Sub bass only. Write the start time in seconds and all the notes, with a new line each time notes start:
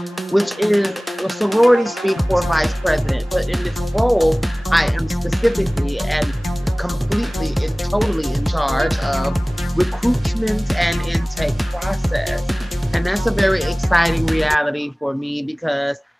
2.42 F1
2.53 F1
2.86 F1
2.98 F1
3.31 F1
3.42 F1
3.76 F1
3.87 F1
4.21 F1
4.32 F1
4.65 F1
4.77 F1
5.10 F1
5.21 F1
5.55 F1
5.66 F1
6.00 F1
6.11 F1
6.45 F1
6.56 F1
6.89 F1
7.00 F1
7.34 F1
7.45 F1
7.79 F1
7.90 F1
8.24 F1
8.35 F1
8.68 F1
8.80 F1
9.13 F1
9.24 F1
9.58 F1
9.69 F1
10.03 F1
10.14 F1
10.47 F1
10.59 F1
10.92 F1
11.04 F1
11.37 F1
11.49 F1
11.82 F1
11.93 F1
12.27 F1
12.38 F1
12.71 F1
12.83 F1
13.16 F1
13.28 F1
13.61 F1
13.72 F1
14.06 F1
14.17 F1
14.51 F1